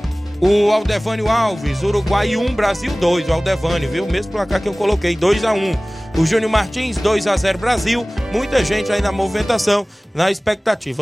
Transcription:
0.04 0.61 D2 medium
0.04 0.43 D3 medium
0.04 kick loud
0.04 snare soft
0.24 snare soft
0.44 0.64 D3 medium
0.44 0.64 A3 medium
0.44 0.64 D4 medium
0.44 0.64 F#4 medium
0.44 kick medium
0.44 snare loud
0.44 hi-hat pedal medium
0.65 0.85 D4 soft
0.65 0.84 F#4 medium
0.65 snare soft
0.75 snare soft
0.85 1.42 A1 medium
0.85 1.62 A2 medium
0.85 kick loud
0.85 snare soft
1.06 snare soft
1.26 1.64 D3 medium
1.26 1.65 A3 medium
1.26 1.65 D4 medium
1.26 1.66 F#4 medium
1.26 kick medium
1.26 snare loud
1.26 hi-hat pedal medium
1.47 snare soft
1.56 snare soft
1.66 2.24 C2 medium
1.66 2.44 C3 medium
1.66 1.80 D5 medium
1.66 kick loud
1.66 snare soft
1.79 1.95 C5 medium
1.86 snare soft
1.93 2.06 B4 medium
1.93 snare soft
2.06 2.45 E3 medium
2.06 2.46 G3 medium
2.06 2.46 C4 medium
2.06 2.46 E4 medium
2.06 2.21 D5 medium
2.06 kick medium
2.06 snare loud
2.06 hi-hat pedal medium
2.20 2.36 C5 medium
2.27 snare soft
2.35 2.50 B4 medium
2.35 snare soft
2.47 3.05 G1 medium
2.47 3.25 G2 medium
2.47 2.60 D5 medium
2.47 kick loud
2.47 snare soft
2.61 2.76 C5 medium
2.67 snare soft
2.74 2.87 B4 medium
2.88 3.27 E3 medium
2.88 3.27 G3 medium
2.88 3.27 C4 medium
2.88 3.27 E4 medium
2.88 4.07 C5 medium
2.88 kick medium
2.88 snare loud
2.88 hi-hat pedal medium
3.08 snare soft
3.18 snare soft
3.28 3.86 C2 medium
3.28 4.06 C3 medium
3.28 kick loud
3.28 snare soft
3.49 snare soft
3.69 4.08 E3 medium
3.69 4.09 G3 medium
3.69 4.09 C4 medium
3.69 4.09 E4 medium
3.69 kick medium
3.69 snare loud
3.69 hi-hat pedal medium
3.90 snare soft
4.00 snare soft
4.09 4.67 G1 medium
4.09 4.87 G2 medium
4.09 kick loud
4.09 snare soft
4.30 snare soft
4.50 4.89 E3 medium
4.50 4.90 G3 medium
4.50 4.90 C4 medium
4.50 4.90 E4 medium
4.50 kick medium
4.50 snare loud
4.50 hi-hat pedal medium
4.71 snare soft
4.81 snare soft
4.91 5.49 D2 medium
4.91 5.31 D3 medium
4.91 kick loud
4.91 snare soft
5.13 snare soft
5.32 5.71 D3 medium
5.32 5.71 A3 medium
5.32 5.71 D4 medium
5.32 8.14 F#4 medium
5.32 5.72 F#4 medium
5.32 8.15 A4 medium
5.32 5.54 C#5 medium
5.32 kick medium
5.32 snare loud
5.32 hi-hat pedal medium
5.53 8.15 D5 medium
5.53 snare soft
5.64 snare soft
5.73 6.31 A1 medium
5.73 6.51 A2 medium
5.73 kick loud
5.73 snare soft
5.94 snare soft
6.14 6.53 D3 medium
6.14 6.53 A3 medium
6.14 6.53 D4 medium
6.14 6.54 F#4 medium
6.14 kick medium
6.14 snare loud
6.14 hi-hat pedal medium
6.35 snare soft
6.46 snare soft
6.55 7.12 D2 medium
6.55 6.94 D3 medium
6.55 kick loud
6.55 snare soft
6.76 snare soft
6.87 snare soft
6.95 7.15 D3 medium
6.95 7.15 A3 medium
6.95 7.15 D4 medium
6.95 7.14 F#4 medium
6.95 kick medium
6.95 snare loud
6.95 hi-hat pedal medium
7.15 7.36 D4 soft
7.15 7.35 F#4 medium
7.15 snare soft
7.27 snare soft
7.36 7.93 A1 medium
7.36 8.13 A2 medium
7.36 kick loud
7.36 snare soft
7.58 snare soft
7.76 8.15 D3 medium
7.76 8.15 A3 medium
7.76 8.15 D4 medium
7.76 8.15 F#4 medium
7.76 kick medium
7.76 snare loud
7.76 hi-hat pedal medium
7.98 snare soft
8.08 snare soft
8.17 8.75 G1 medium
8.17 8.94 G2 medium
8.17 9.74 G4 medium
8.17 9.74 B4 medium
8.17 9.00 D5 loud
8.17 9.74 D5 medium
8.17 kick loud
8.17 snare soft
8.39 snare soft
8.58 8.96 D3 medium
8.58 8.97 G3 medium
8.58 8.97 B3 medium
8.58 8.98 G4 medium
8.58 kick medium
8.58 snare loud
8.58 hi-hat pedal medium
8.79 snare soft
8.90 snare soft
8.99 9.56 D2 medium
8.99 9.37 F#2 medium
8.99 9.20 B4 medium
8.99 kick loud
8.99 snare soft
9.18 9.39 A4 medium
9.18 snare soft
9.38 9.74 G2 medium
9.38 9.74 D5 medium
9.38 kick medium
9.38 snare loud
9.38 hi-hat pedal medium
9.61 snare soft

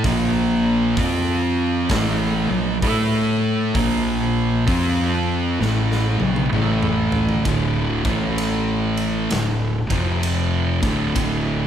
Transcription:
0.04 0.93 A#1 loud
0.04 0.96 A#2 loud
0.04 0.96 F3 loud
0.04 0.97 A#3 loud
0.04 kick loud
0.04 open hi-hat medium
0.97 1.86 F2 loud
0.97 1.89 F3 loud
0.97 1.89 C4 loud
0.97 1.89 F4 loud
0.97 kick loud
0.97 open hi-hat medium
1.89 2.46 A1 medium
1.89 2.48 A2 medium
1.89 2.48 E3 loud
1.89 2.49 A3 loud
1.89 kick loud
1.89 snare loud
1.89 open hi-hat medium
2.50 2.81 A#1 medium
2.50 2.76 B2 medium
2.50 2.77 F#3 medium
2.82 3.71 A2 loud
2.82 3.74 A3 medium
2.82 3.74 E4 medium
2.82 3.75 A4 loud
2.82 kick loud
2.82 open hi-hat medium
3.75 4.64 A#1 medium
3.75 4.67 A#2 loud
3.75 4.67 F3 loud
3.75 4.67 A#3 loud
3.75 kick loud
3.75 open hi-hat medium
4.67 5.56 F2 loud
4.67 5.59 F3 loud
4.67 5.60 C4 loud
4.67 5.60 F4 loud
4.67 kick loud
4.67 open hi-hat medium
5.60 6.16 A1 medium
5.60 6.18 A2 medium
5.60 6.19 E3 medium
5.60 6.19 A3 loud
5.60 snare medium
5.92 snare medium
6.20 6.51 A#1 medium
6.20 6.47 B2 medium
6.20 6.47 F#3 medium
6.20 high tom medium
6.36 high tom medium
6.53 7.41 A1 medium
6.53 7.45 A2 medium
6.53 7.45 E3 medium
6.53 7.45 A3 loud
6.53 mid tom medium
6.83 mid tom medium
7.12 floor tom loud
7.29 floor tom loud
7.45 8.01 D1 loud
7.45 8.03 D2 medium
7.45 8.04 A2 loud
7.45 8.04 D3 loud
7.45 kick loud
7.45 ride medium
8.05 9.27 A1 medium
8.05 9.29 A2 loud
8.05 9.30 E3 loud
8.05 9.30 A3 loud
8.05 kick loud
8.05 ride medium
8.38 ride medium
8.97 ride medium
9.30 9.87 D1 medium
9.30 9.79 D2 medium
9.30 9.79 A2 medium
9.30 snare loud
9.30 ride medium
9.90 10.79 F1 loud
9.90 10.81 F2 medium
9.90 10.81 C3 loud
9.90 10.81 F3 medium
9.90 kick medium
9.90 ride medium
10.23 ride medium
10.83 11.14 D1 loud
10.83 11.14 D2 medium
10.83 11.15 A2 loud
10.83 11.15 D3 loud
10.83 kick loud
10.83 snare soft
10.83 ride medium
11.15 11.66 D1 loud
11.15 11.66 D2 loud
11.15 11.66 A2 loud
11.15 11.66 D3 loud
11.15 kick loud
11.15 ride loud

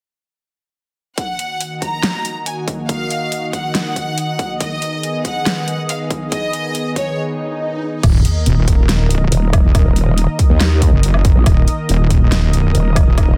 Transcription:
1.18 7.99 D#3 medium
1.18 4.57 A#3 medium
1.18 4.57 F#4 medium
1.18 7.99 D#5 medium
1.18 1.73 F#5 medium
1.18 kick loud
1.18 closed hi-hat medium
1.39 closed hi-hat soft
1.61 closed hi-hat medium
1.82 2.38 A#5 medium
1.82 kick medium
1.82 closed hi-hat soft
2.03 snare loud
2.03 closed hi-hat medium
2.25 closed hi-hat soft
2.46 2.54 G#5 medium
2.46 closed hi-hat medium
2.68 kick medium
2.68 closed hi-hat soft
2.89 3.45 F5 medium
2.89 kick loud
2.89 closed hi-hat medium
3.10 closed hi-hat soft
3.32 closed hi-hat medium
3.53 4.52 F#5 medium
3.53 kick medium
3.53 closed hi-hat soft
3.75 snare loud
3.75 closed hi-hat medium
3.96 kick medium
3.96 closed hi-hat medium
4.18 closed hi-hat medium
4.39 kick loud
4.39 closed hi-hat soft
4.60 8.00 B3 medium
4.60 8.00 G#4 medium
4.60 5.16 D#5 medium
4.60 kick loud
4.60 closed hi-hat medium
4.82 closed hi-hat soft
5.03 closed hi-hat medium
5.25 5.81 F#5 medium
5.25 kick medium
5.25 closed hi-hat soft
5.46 snare loud
5.46 closed hi-hat medium
5.68 closed hi-hat soft
5.89 5.97 F5 medium
5.89 closed hi-hat medium
6.11 kick loud
6.11 closed hi-hat soft
6.32 6.88 D#5 medium
6.32 kick loud
6.32 closed hi-hat medium
6.53 closed hi-hat soft
6.75 closed hi-hat medium
6.96 7.18 C#5 medium
6.96 kick medium
6.96 closed hi-hat soft
7.18 swell medium
8.03 8.23 D#1 loud
8.03 13.38 D#3 medium
8.03 13.38 A#3 medium
8.03 13.38 A#4 medium
8.03 13.38 D#5 medium
8.03 kick loud
8.03 closed hi-hat medium
8.03 crash loud
8.03 sub drop medium
8.03 low woodblock medium
8.25 closed hi-hat medium
8.46 9.30 D#1 medium
8.46 closed hi-hat medium
8.68 kick medium
8.68 closed hi-hat medium
8.89 snare loud
8.89 closed hi-hat medium
9.11 closed hi-hat medium
9.32 9.62 D#1 medium
9.32 closed hi-hat medium
9.53 kick loud
9.53 closed hi-hat medium
9.53 low woodblock medium
9.64 9.84 D#1 loud
9.75 kick loud
9.75 closed hi-hat medium
9.75 low woodblock medium
9.86 10.27 D#1 loud
9.96 closed hi-hat medium
10.18 closed hi-hat medium
10.39 kick medium
10.39 closed hi-hat medium
10.50 10.91 D#2 loud
10.60 snare loud
10.60 closed hi-hat medium
10.82 kick medium
10.82 closed hi-hat medium
10.93 11.34 F#1 medium
11.03 closed hi-hat medium
11.14 low woodblock medium
11.25 kick loud
11.25 closed hi-hat medium
11.35 11.44 A#1 loud
11.46 11.66 D#1 loud
11.46 kick loud
11.46 closed hi-hat medium
11.46 low woodblock soft
11.68 closed hi-hat medium
11.89 12.73 D#1 medium
11.89 closed hi-hat medium
12.10 kick medium
12.10 closed hi-hat medium
12.32 snare loud
12.32 closed hi-hat medium
12.53 closed hi-hat medium
12.75 13.05 D#1 medium
12.75 closed hi-hat medium
12.96 kick loud
12.96 closed hi-hat medium
12.96 low woodblock medium
13.07 13.27 D#1 loud
13.18 kick loud
13.18 closed hi-hat medium
13.18 low woodblock medium
13.28 13.38 D#1 loud

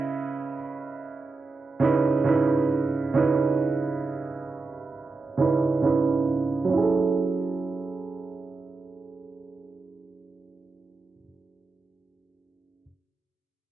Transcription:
0.00 0.55 C#3 medium
0.00 0.55 C#4 medium
0.00 0.56 E4 medium
0.00 0.57 B4 medium
0.00 0.56 D#5 medium
0.00 6.75 E5 medium
1.80 2.08 C#3 medium
1.80 2.09 C#4 medium
1.80 2.09 D#4 medium
1.80 2.10 E4 medium
1.84 2.10 B4 medium
2.24 2.81 C#3 medium
2.24 2.81 C#4 medium
2.24 2.82 D#4 medium
2.24 2.82 E4 medium
2.28 2.83 B4 medium
3.14 4.26 C#3 medium
3.14 4.27 C#4 medium
3.14 4.27 D#4 medium
3.14 4.28 E4 medium
3.18 4.28 B4 medium
5.37 5.66 C#3 medium
5.37 5.67 C#4 medium
5.37 5.67 D#4 medium
5.37 5.68 E4 medium
5.42 5.68 B4 medium
5.82 6.39 C#3 medium
5.82 6.39 C#4 medium
5.82 6.40 D#4 medium
5.82 6.40 E4 medium
5.86 6.41 B4 medium
6.65 11.11 F#3 medium
6.69 11.15 C#4 medium
6.73 11.19 E4 medium
6.78 11.23 G#4 medium
6.82 11.28 A4 medium

